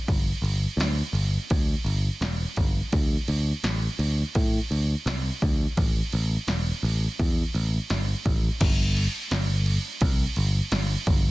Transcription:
0.08 G1, kick, crash
0.42 G1, crash
0.77 D2, snare, crash
1.13 G1, crash
1.50 D2, kick, crash
1.84 G1, crash
2.21 E1, snare, crash
2.56 G1, kick, crash
2.92 D2, kick, crash
3.28 D2, crash
3.64 A1, snare, crash
3.99 D2, crash
4.35 A2, kick, crash
4.71 D2, crash
5.06 C2, snare, crash
5.42 D2, kick, crash
5.77 A1, kick, crash
6.13 A1, crash
6.48 E1, snare, crash
6.83 A1, crash
7.19 E2, kick, crash
7.54 A1, crash
7.90 G1, snare, crash
8.25 A1, kick, crash
8.61 G1, kick, crash
8.97 crash
9.31 G1, snare, crash
9.66 crash
10.01 C2, kick, crash
10.36 G1, crash
10.72 G1, snare, crash
11.07 G1, kick, crash

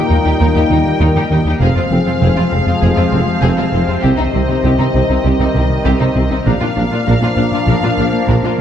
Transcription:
Already playing: A#2 G3 A#3 D#4 A#4 D#5 G5
0.09 D#2 D#4
0.25 D#2 D#4 G4
0.40 D#2 D#4 A#4
0.55 D#2 D#4 G4
0.70 D#2 D#3 D#4
0.85 D#3
1.00 D#2 D#4 A#4
1.15 D#2 D#3 D#4 G4
1.30 D#2 D#3 D#4
1.45 D#2 D#4 G4
1.60 F1 F2 C3 F3 G#3 C4 G#4 C5 F5
1.76 F2 C4 F4
1.91 F1 F2 F3 C4
2.06 F2 F3 C4 F4
2.21 F1 F2 C4 G#4
2.36 F2 F3 C4 F4
2.51 F1 F2 C4
2.66 F2 C4 F4
2.81 F1 F2 C4 G#4
2.97 F2 C4 F4
3.12 F1 F2 F3 C4
3.28 F3
3.42 F1 F2 C4 G#4
3.57 F2 F3 C4 F4
3.73 F1 F2 F3 C4
3.87 F2 C4 F4
4.02 C2 C3 D#3 G3 C4 G4 D#5
4.17 C2 C3 C4 D#4
4.33 C2 C3 C4
4.49 C3 C4 D#4
4.64 C2 C3 C4 G4
4.78 C3 C4 D#4
4.94 C2 C3 C4
5.09 C2 C3 C4 D#4
5.24 C2 C3 C4 G4
5.39 C2 C3 C4 D#4
5.54 C2 C3 C4
5.70 C3
5.85 C2 C3 C4 G4
6.00 C3 C4 D#4
6.15 C2 C3 C4
6.30 C2 C3 C4 D#4
6.45 A#1 A#2 F3 A#3 D4 A#4 D5 F5
6.60 A#2 D4 F4
6.76 A#1 A#2 A#3 D4
6.91 A#2 A#3 D4 F4
7.06 A#1 A#2 D4 A#4
7.21 A#2 A#3 D4 F4
7.36 A#1 A#2 D4
7.52 A#2 D4 F4
7.67 A#1 A#2 D4 A#4
7.82 A#2 D4 F4
7.97 A#1 A#2 A#3 D4
8.13 A#3
8.28 A#1 A#2 D4 A#4
8.43 A#2 A#3 D4 F4

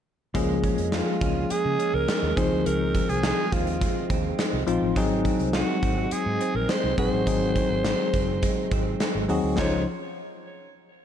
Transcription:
0.34 C#2 F3 G#3 A#3 C#4 G#4, kick, closed hi-hat
0.64 C#4, kick, closed hi-hat
0.78 F2, closed hi-hat
0.92 G#3 F4, snare, closed hi-hat
1.21 C#2 C#4, kick, closed hi-hat
1.50 G#3 G#4, muted fingered electric bass stroke, closed hi-hat
1.65 C#3
1.79 C#4, closed hi-hat
1.94 C#2 A#4
2.08 G#3, snare, closed hi-hat
2.23 D#2
2.36 C#2 D#3 F3 C4 D#4 G#4 C5, kick, closed hi-hat
2.52 D2
2.66 C#2 D#3 A#4, closed hi-hat
2.95 C4, kick, closed hi-hat
3.09 C2 G#4, closed hi-hat
3.23 G#3, snare, closed hi-hat
3.52 D#2 C4 F4, kick, closed hi-hat
3.67 closed hi-hat
3.81 G#3, kick, closed hi-hat
4.10 D#2 C4, kick, closed hi-hat
4.39 G#3, snare, closed hi-hat
4.53 C2
4.67 A#1 F3 C4 D#4 F4, closed hi-hat
4.82 A1
4.96 G#1 D#3 F#3 C4 D#4 G#4, kick, closed hi-hat
5.25 C4, kick, closed hi-hat
5.40 C2, closed hi-hat
5.53 G#3 F#4, snare, closed hi-hat
5.83 G#1 C4, kick, closed hi-hat
6.11 G#3 G#4, muted fingered electric bass stroke, closed hi-hat
6.26 G#2
6.41 C4, closed hi-hat
6.55 A#1 A#4
6.69 G#3 C5, snare, closed hi-hat
6.84 C2
6.98 A#1 F#3 C4 D#4 F#4 G#4 C5, kick, closed hi-hat
7.13 A1
7.27 G#1 D#3 F#3 C4 D#4 G#4, kick, closed hi-hat
7.56 C4, kick, closed hi-hat
7.71 G#1
7.85 G#3, snare, closed hi-hat
8.14 F#1 C4, kick, closed hi-hat
8.43 G#3, kick, closed hi-hat
8.71 G#1 C4, kick, closed hi-hat
9.00 G#3, snare, closed hi-hat
9.15 G#1
9.28 D#2 F#3 C4 D#4 F#4 G#4, open hi-hat
9.44 D2
9.58 C#2 D#3 F3 G#3 C4 C#4 D#4 F4 C5 C#5, kick, snare, crash

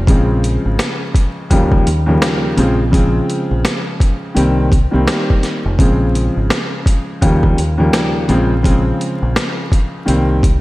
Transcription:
0.07 A#1 C#3 F3 G#3 C4, kick, closed hi-hat
0.44 closed hi-hat
0.65 G#1
0.79 snare, closed hi-hat
1.15 kick, closed hi-hat
1.50 D#2 C#3 F3 G3 A#3, kick, closed hi-hat
1.72 kick
1.87 D#2, closed hi-hat
2.06 D#2 C#3 F3 G3 A#3
2.22 snare, closed hi-hat
2.56 A#1 C#3 F3 G#3 C4, closed hi-hat
2.91 C#3 F3 G#3 C4, kick, closed hi-hat
3.30 closed hi-hat
3.51 A#1
3.65 snare, closed hi-hat
4.00 kick, closed hi-hat
4.34 C2 D#3 G3 A#3 C4, closed hi-hat
4.72 kick, closed hi-hat
4.91 C2 D#3 G3 A#3 C4
5.08 snare, closed hi-hat
5.30 kick
5.43 snare, closed hi-hat
5.65 F1
5.78 A#1 C#3 F3 G#3 C4, kick, closed hi-hat
6.15 closed hi-hat
6.37 G#1
6.50 snare, closed hi-hat
6.86 kick, closed hi-hat
7.21 D#2 C#3 F3 G3 A#3, kick, closed hi-hat
7.43 kick
7.58 D#2, closed hi-hat
7.78 D#2 C#3 F3 G3 A#3
7.93 snare, closed hi-hat
8.28 A#1 C#3 F3 G#3 C4, closed hi-hat
8.62 C#3 F3 G#3 C4, kick, closed hi-hat
9.01 closed hi-hat
9.22 A#1
9.36 snare, closed hi-hat
9.72 kick, closed hi-hat
10.05 C2 D#3 G3 A#3 C4, closed hi-hat
10.43 kick, closed hi-hat

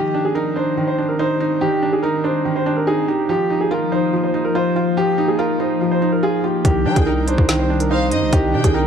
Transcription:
Already playing: D#3 C4 G4 D5
0.14 D4
0.25 G#4
0.35 D#4 A#4
0.56 D4 C5
0.77 D#3
0.87 C5
0.98 D4
1.08 A#4
1.19 D#4 C5
1.40 D#4
1.61 D#3 G4
1.82 D4
1.93 G#4
2.02 D#4 A#4
2.24 D4 C5
2.45 D#3
2.56 C5
2.66 D4
2.77 A#4
2.87 D#4 G#4
3.08 D#4 G4
3.29 F3 A#3 D#4 G4
3.50 D#4
3.61 G#4
3.71 F4 A#4
3.92 D#4 C5
4.13 F3
4.24 C5
4.34 D#4
4.45 A#4
4.55 F4 C5
4.76 F4
4.97 F3 G4
5.18 D#4
5.28 G#4
5.38 F4 A#4
5.59 D#4 C5
5.81 F3
5.91 C5
6.02 D#4
6.12 A#4
6.23 F4 G#4
6.44 F4 G4
6.65 C2 D#3 C4 G4 D5, kick, closed hi-hat
6.86 G3 D4 G5
6.96 C2 G#4, kick, closed hi-hat
7.06 D#4 A#4
7.27 D4 C5, closed hi-hat
7.38 C2, kick
7.49 D#3, snare, closed hi-hat
7.59 C5
7.70 D4
7.80 A#4, closed hi-hat
7.91 D#4 C5 F5
8.11 G2 D#4 D#5, closed hi-hat
8.22 C2
8.33 C2 D#3 G4, kick, closed hi-hat
8.54 C3 D4 G5
8.64 C2 G#4, kick, closed hi-hat
8.74 D#4 A#4

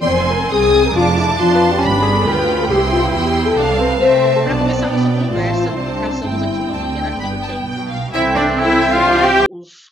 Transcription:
Already playing: C4 C6
0.07 F1 F2 C5 G#5
0.31 A#4
0.51 C2 G#4 G#5 D#6
0.86 A#4
0.95 F1 F2 D4 F4 A5 D6
1.18 E4
1.39 F2 F3 F4 C6
1.71 G4
1.83 G1 G2 D4 B5
2.06 A4
2.26 D2 F4 B4 G5 B5
2.60 A4
2.70 C2 C3 E4 G4 G5 C6
2.92 F4
3.13 E2 E3 G4 C6
3.46 A4
3.57 C2 C3 D4 F5 A5
3.78 C4 B4
4.00 C3 A3 C4 C5 E5 A5
4.34 A4
4.44 B1 B2 B3 D4 D5
4.68 C4
4.88 B2 B3 D4 G5
5.21 E4
5.31 A1 A2 C4 F4 C5 A5
5.66 E4
5.76 C2 C3 D4 A5
6.13 C4
6.24 G1 G2 C4 E4 G5
6.72 D2 D4 A5
6.97 G5
7.19 G1 G2 B3 G5 B5
7.43 A5
7.66 B1 B2 G5
7.90 F5
8.13 C2 E3 C4 E4 A4 E5 G5
8.36 D4 D5
8.59 E3 C4 E4 E5 G5
8.92 F4 F5
9.03 D4 G4
9.25 C4 G4 G5

